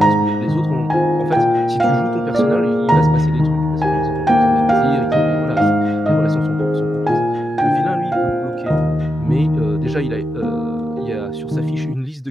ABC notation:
X:1
M:12/8
L:1/8
Q:3/8=40
K:Eb
V:1 name="Felt piano"
b2 a g f d b2 a g f e | f e2 a g f e3 z3 |]
V:2 name="Felt piano"
A,, E, [CF] B,, B, [B,A] E,, E, G B, G E, | A,, E, [CA] B,, D, [CF] E,, E, G B, G E, |]